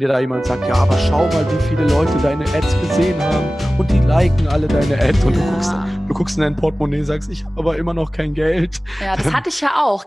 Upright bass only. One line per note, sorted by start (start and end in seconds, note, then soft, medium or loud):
0.45 0.72 G2 medium
0.74 1.01 F#2 medium
1.02 1.29 E2 medium
1.31 1.58 G#2 medium
1.59 1.87 A2 medium
1.88 2.15 E2 medium
2.17 2.44 D2 medium
2.45 2.71 F#2 medium
2.71 2.99 G2 medium
3.01 3.29 E2 medium
3.30 3.58 D2 medium
3.59 3.88 C2 medium
3.89 4.17 B1 medium
4.18 4.48 F#1 medium
4.49 4.80 G1 medium
4.81 5.13 A1 medium
5.14 5.25 G1 medium
5.34 9.26 G1 medium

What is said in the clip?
dir da jemand sagt, ja, aber schau mal, wie viele Leute deine Ads gesehen haben und die liken alle deine Ads ja. und du guckst, du guckst in dein Portemonnaie, sagst, ich habe aber immer noch kein Geld. Ja, das hatte ich ja auch,